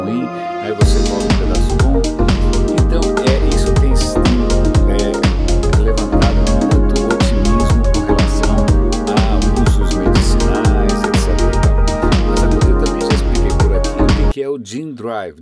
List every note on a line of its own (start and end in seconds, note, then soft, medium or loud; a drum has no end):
0.00 0.29 F2 medium
0.00 0.32 F2 medium
0.00 0.28 G#3 medium
0.00 0.32 G#3 medium
0.00 0.32 C#4 medium
0.00 0.32 D#4 medium
0.00 0.29 F4 medium
0.00 0.32 F4 medium
0.00 0.30 C5 medium
0.00 0.29 D#5 medium
0.00 0.32 D#6 medium
0.00 swell medium
0.07 0.12 G#4 medium
0.22 0.30 D#4 medium
0.81 0.91 F1 medium
0.81 2.15 G#3 medium
0.81 12.57 G#3 medium
0.81 2.15 A#3 medium
0.81 2.15 D#4 medium
0.81 0.94 D#4 loud
0.81 2.15 G4 medium
0.81 4.71 G4 medium
0.81 2.76 A#4 medium
0.81 4.71 D#5 medium
0.81 kick loud
0.81 closed hi-hat medium
0.81 crash loud
0.81 impact medium
0.96 0.99 F4 medium
1.06 1.14 G4 medium
1.06 open hi-hat loud
1.20 1.26 G#4 loud
1.20 closed hi-hat medium
1.30 1.39 A#4 medium
1.30 kick loud
1.30 snare loud
1.30 closed hi-hat medium
1.45 1.52 F1 loud
1.45 1.48 D#4 medium
1.55 1.65 F1 medium
1.55 1.60 F4 medium
1.55 open hi-hat loud
1.70 1.77 F1 loud
1.70 1.78 G4 loud
1.70 closed hi-hat medium
1.79 1.88 G#4 loud
1.79 kick loud
1.79 cross-stick medium
1.79 closed hi-hat medium
1.94 1.98 A#4 loud
2.04 2.09 D#4 loud
2.04 open hi-hat loud
2.19 2.49 F1 loud
2.19 2.75 G#3 medium
2.19 2.75 A#3 medium
2.19 2.75 D#4 medium
2.19 2.75 F4 medium
2.19 2.24 F4 loud
2.28 2.37 G4 medium
2.28 kick loud
2.28 cross-stick medium
2.28 snare loud
2.28 closed hi-hat medium
2.43 2.47 G#4 medium
2.53 2.64 F1 loud
2.53 2.66 A#4 loud
2.53 open hi-hat loud
2.68 2.76 D#4 loud
2.68 closed hi-hat soft
2.78 4.12 G#3 medium
2.78 4.12 A#3 medium
2.78 2.90 D#4 loud
2.78 4.12 D#4 medium
2.78 4.12 G4 medium
2.78 4.73 C5 medium
2.78 kick loud
2.78 closed hi-hat medium
2.93 2.96 F4 medium
3.02 3.11 G4 medium
3.02 open hi-hat loud
3.17 3.23 G#4 loud
3.17 cross-stick medium
3.17 closed hi-hat medium
3.27 3.35 A#4 medium
3.27 kick loud
3.27 snare loud
3.27 closed hi-hat medium
3.42 3.49 F1 loud
3.42 3.45 D#4 medium
3.52 3.62 F1 medium
3.52 3.57 F4 medium
3.52 open hi-hat loud
3.66 3.73 F1 loud
3.66 3.75 G4 loud
3.66 closed hi-hat medium
3.76 3.84 G#4 loud
3.76 kick loud
3.76 closed hi-hat medium
3.91 4.07 D#1 medium
3.91 3.94 A#4 loud
4.01 4.06 D#4 loud
4.01 open hi-hat loud
4.15 4.22 D#1 loud
4.15 4.72 G#3 medium
4.15 4.72 A#3 medium
4.15 4.72 D#4 medium
4.15 4.21 F4 loud
4.15 4.72 F4 medium
4.25 4.34 G4 medium
4.25 kick loud
4.25 snare loud
4.25 closed hi-hat medium
4.40 4.43 G#4 medium
4.50 4.69 F1 medium
4.50 4.62 A#4 loud
4.50 open hi-hat loud
4.65 4.73 D#4 loud
4.65 closed hi-hat soft
4.75 4.85 F1 loud
4.75 6.09 G#3 medium
4.75 6.09 C#4 medium
4.75 4.87 D#4 loud
4.75 6.09 F4 medium
4.75 6.69 F4 medium
4.75 8.64 C#5 loud
4.75 kick loud
4.75 closed hi-hat medium
4.89 4.93 F4 medium
4.99 5.07 G#4 medium
4.99 open hi-hat loud
5.14 5.19 A#4 loud
5.14 closed hi-hat medium
5.23 5.32 C#5 medium
5.23 kick loud
5.23 snare loud
5.23 closed hi-hat medium
5.38 5.45 F1 loud
5.38 5.42 D#4 medium
5.48 5.59 F1 medium
5.48 5.53 F4 medium
5.48 open hi-hat loud
5.63 5.70 F1 loud
5.63 5.71 G#4 loud
5.63 closed hi-hat medium
5.73 5.81 A#4 loud
5.73 kick loud
5.73 cross-stick medium
5.73 closed hi-hat medium
5.88 5.91 C#5 loud
5.97 6.02 D#4 loud
5.97 open hi-hat loud
6.12 6.42 F1 loud
6.12 6.69 G#3 medium
6.12 6.69 C#4 medium
6.12 6.69 D#4 medium
6.12 6.18 F4 loud
6.22 6.30 G#4 medium
6.22 kick loud
6.22 cross-stick medium
6.22 snare loud
6.22 closed hi-hat medium
6.37 6.40 A#4 medium
6.47 6.57 F1 loud
6.47 6.59 C#5 loud
6.47 open hi-hat loud
6.61 6.70 D#4 loud
6.61 closed hi-hat soft
6.71 8.05 G#3 medium
6.71 8.05 C#4 medium
6.71 6.84 D#4 loud
6.71 8.05 F4 medium
6.71 12.57 G4 medium
6.71 kick loud
6.71 closed hi-hat medium
6.86 6.89 F4 medium
6.96 7.04 G#4 medium
6.96 open hi-hat loud
7.10 7.16 A#4 loud
7.10 cross-stick medium
7.10 closed hi-hat medium
7.20 7.29 C#5 medium
7.20 kick loud
7.20 snare loud
7.20 closed hi-hat medium
7.35 7.42 F1 loud
7.35 7.38 D#4 medium
7.45 7.55 F1 medium
7.45 7.50 F4 medium
7.45 open hi-hat loud
7.60 7.67 F1 loud
7.60 7.68 G#4 loud
7.60 closed hi-hat medium
7.70 7.78 A#4 loud
7.70 kick loud
7.70 closed hi-hat medium
7.84 8.00 D#1 medium
7.84 7.88 C#5 loud
7.84 closed hi-hat soft
7.94 8.03 D#4 loud
7.94 open hi-hat loud
8.09 8.16 D#1 loud
8.09 8.66 G#3 medium
8.09 8.66 C#4 medium
8.09 8.66 D#4 medium
8.09 8.17 G#4 loud
8.19 kick loud
8.19 snare loud
8.19 closed hi-hat medium
8.33 8.37 D#4 medium
8.43 8.62 F1 medium
8.43 8.52 D#4 medium
8.43 cross-stick medium
8.43 open hi-hat loud
8.58 8.64 C#5 medium
8.58 closed hi-hat soft
8.68 8.78 F1 loud
8.68 10.02 G#3 medium
8.68 10.02 A#3 medium
8.68 10.02 D#4 medium
8.68 8.80 D#4 loud
8.68 10.02 G4 medium
8.68 12.58 A#4 medium
8.68 12.58 D#5 medium
8.68 kick loud
8.68 closed hi-hat medium
8.83 8.86 F4 medium
8.93 9.01 G4 medium
8.93 open hi-hat loud
9.07 9.13 G#4 loud
9.07 closed hi-hat medium
9.17 9.25 A#4 medium
9.17 kick loud
9.17 snare loud
9.17 closed hi-hat medium
9.32 9.39 F1 loud
9.32 9.35 D#4 medium
9.42 9.52 F1 medium
9.42 9.47 F4 medium
9.42 open hi-hat loud
9.56 9.63 F1 loud
9.56 9.65 G4 medium
9.56 closed hi-hat soft
9.66 9.75 G#4 loud
9.66 kick loud
9.66 cross-stick medium
9.66 closed hi-hat medium
9.81 9.84 A#4 loud
9.91 9.96 D#4 loud
9.91 open hi-hat loud
10.06 10.35 F1 loud
10.06 10.62 G#3 medium
10.06 10.62 A#3 medium
10.06 10.62 D#4 medium
10.06 10.62 F4 medium
10.06 10.11 F4 loud
10.15 10.24 G4 medium
10.15 kick loud
10.15 cross-stick medium
10.15 snare loud
10.15 closed hi-hat medium
10.30 10.34 G#4 medium
10.40 10.51 F1 loud
10.40 10.53 A#4 loud
10.40 open hi-hat loud
10.55 10.63 D#4 loud
10.55 closed hi-hat soft
10.65 11.99 G#3 medium
10.65 11.99 A#3 medium
10.65 11.99 D#4 medium
10.65 10.77 D#4 loud
10.65 11.99 G4 medium
10.65 kick loud
10.65 closed hi-hat medium
10.79 10.83 F4 medium
10.89 10.98 G4 medium
10.89 open hi-hat loud
11.04 11.10 G#4 loud
11.04 cross-stick medium
11.04 closed hi-hat medium
11.14 11.22 A#4 medium
11.14 kick loud
11.14 snare loud
11.14 closed hi-hat medium
11.29 11.36 F1 loud
11.29 11.32 D#4 medium
11.38 11.49 F1 medium
11.38 11.44 F4 medium
11.38 open hi-hat loud
11.53 11.60 F1 loud
11.53 11.62 G4 loud
11.53 closed hi-hat medium
11.63 11.71 G#4 loud
11.63 kick loud
11.63 closed hi-hat medium
11.78 11.94 D#1 medium
11.78 11.81 A#4 loud
11.88 11.93 D#4 loud
11.88 open hi-hat loud
12.02 12.09 D#1 loud
12.02 12.59 G#3 medium
12.02 12.59 A#3 medium
12.02 12.59 D#4 medium
12.02 12.59 F4 medium
12.02 12.08 F4 loud
12.12 12.21 G4 medium
12.12 kick loud
12.12 snare loud
12.12 closed hi-hat medium
12.27 12.30 G#4 medium
12.37 12.56 F1 medium
12.37 12.49 A#4 loud
12.37 open hi-hat loud
12.51 12.60 D#4 loud
12.51 closed hi-hat soft
12.61 12.72 F1 loud
12.61 13.96 G#3 medium
12.61 14.31 G#3 medium
12.61 13.96 C#4 medium
12.61 12.74 D#4 loud
12.61 13.96 F4 medium
12.61 14.31 F4 medium
12.61 14.31 C#5 loud
12.61 kick loud
12.61 closed hi-hat medium
12.76 12.79 F4 medium
12.86 12.94 G#4 medium
12.86 open hi-hat loud
13.01 13.06 A#4 loud
13.01 closed hi-hat medium
13.10 13.19 C#5 medium
13.10 kick loud
13.10 snare loud
13.10 closed hi-hat medium
13.25 13.32 F1 loud
13.25 13.29 D#4 medium
13.35 13.46 F1 medium
13.35 13.40 F4 medium
13.35 open hi-hat loud
13.50 13.57 F1 loud
13.50 13.58 G#4 medium
13.50 closed hi-hat medium
13.60 13.68 A#4 loud
13.60 kick loud
13.60 cross-stick medium
13.60 closed hi-hat medium
13.74 13.78 C#5 loud
13.84 13.89 D#4 loud
13.84 open hi-hat loud
13.99 14.29 F1 loud
13.99 14.31 G#3 medium
13.99 14.31 C#4 medium
13.99 14.31 D#4 medium
13.99 14.05 F4 loud
14.09 14.17 G#4 medium
14.09 kick loud
14.09 cross-stick medium
14.09 snare loud
14.09 closed hi-hat medium
14.24 14.27 A#4 medium